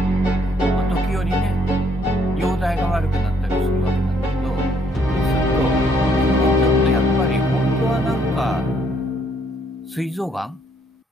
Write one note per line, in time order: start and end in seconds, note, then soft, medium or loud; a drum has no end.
0.00 0.52 F#1 medium
0.00 2.03 F#1 loud
0.00 0.52 F#2 medium
0.25 0.34 C#4 medium
0.25 0.34 A4 medium
0.25 0.33 F#5 medium
0.59 1.23 F#1 medium
0.59 1.23 F#2 medium
0.59 0.86 C#3 medium
0.59 0.86 F#3 medium
0.59 0.85 A3 medium
0.59 0.69 C#4 medium
0.59 0.85 F#4 medium
0.59 0.69 A4 medium
0.59 0.67 F#5 medium
0.95 1.04 C#4 medium
0.95 1.04 A4 medium
0.95 1.03 F#5 medium
1.30 1.96 F#1 medium
1.30 1.96 F#2 medium
1.30 1.41 C#4 medium
1.30 1.40 A4 medium
1.30 1.38 F#5 medium
1.67 1.77 C#4 medium
1.67 1.76 A4 medium
1.67 1.75 F#5 medium
2.03 4.90 F#1 loud
2.03 2.69 F#1 medium
2.03 2.69 F#2 medium
2.03 2.31 C#3 medium
2.03 2.30 F#3 medium
2.03 2.30 A3 medium
2.03 2.14 C#4 medium
2.03 2.30 F#4 medium
2.03 2.13 A4 medium
2.03 2.12 F#5 medium
2.03 swell medium
2.40 2.50 C#4 medium
2.40 2.49 A4 medium
2.40 2.48 F#5 soft
2.76 3.41 F#1 medium
2.76 3.42 F#2 medium
2.76 2.86 C#4 medium
2.76 2.85 A4 medium
2.76 2.84 F#5 medium
3.13 3.22 C#4 soft
3.13 3.21 A4 medium
3.13 3.21 F#5 medium
3.50 4.14 F#1 medium
3.50 4.14 F#2 medium
3.50 3.76 C#3 medium
3.50 3.76 F#3 medium
3.50 3.76 A3 medium
3.50 3.59 C#4 medium
3.50 3.76 F#4 medium
3.50 3.58 A4 medium
3.50 3.58 F#5 medium
3.86 3.95 C#4 soft
3.86 3.94 A4 medium
3.86 3.94 F#5 medium
4.23 4.86 F#1 medium
4.23 4.86 F#2 medium
4.23 4.31 C#4 medium
4.23 4.31 A4 medium
4.23 4.31 F#5 soft
4.58 4.67 C#4 medium
4.58 4.66 A4 medium
4.58 4.66 F#5 soft
4.94 8.53 C2 medium
4.94 8.53 C2 loud
4.94 8.53 C3 medium
4.94 5.02 C3 medium
4.94 8.53 D#3 medium
4.94 8.53 G3 medium
4.94 8.54 D#4 medium
4.94 8.53 G4 medium
4.94 8.54 G4 medium
4.94 8.53 G5 medium
4.94 7.38 G5 medium
4.94 impact medium
5.02 5.09 C3 medium
5.10 5.16 C3 medium
5.16 5.23 C3 medium
5.23 5.30 C3 medium
5.30 5.37 C3 medium
5.37 5.44 C3 medium
5.44 5.51 C3 medium
5.52 5.59 C3 medium
5.59 5.65 C3 medium
5.65 5.72 C3 medium
5.65 7.38 C#6 medium
5.72 5.79 C3 medium
5.80 5.86 C3 medium
5.86 5.93 C3 medium
5.94 6.01 C3 medium
6.01 6.08 C3 medium
6.09 6.16 C3 medium
6.16 6.23 C3 medium
6.23 6.30 C3 medium
6.30 6.37 C3 medium
6.37 6.44 C3 medium
6.44 6.51 C3 medium
6.51 6.58 C3 medium
6.59 6.66 C3 medium
6.66 6.73 C3 medium
6.73 6.80 C3 medium
6.81 6.88 C3 medium
6.88 6.95 C3 medium
6.96 7.03 C3 medium
7.03 7.10 C3 medium
7.10 7.17 C3 medium
7.17 7.24 C3 medium
7.24 7.31 C3 medium
7.31 7.38 C3 medium
7.38 7.45 C3 medium
7.45 7.52 C3 medium
7.52 7.59 C3 medium
7.59 7.67 C3 medium
7.67 7.73 C3 medium
7.73 7.80 C3 medium
7.81 7.88 C3 medium
7.88 7.95 C3 medium
7.95 8.02 C3 medium
8.02 8.09 C3 medium
8.09 8.16 C3 medium
8.17 8.24 C3 medium
8.24 8.30 C3 medium
8.30 8.37 C3 medium
8.38 8.45 C3 medium
8.45 8.52 C3 medium
8.52 8.59 C3 medium
8.59 8.66 C3 medium
8.66 8.73 C3 medium
8.73 8.80 C3 medium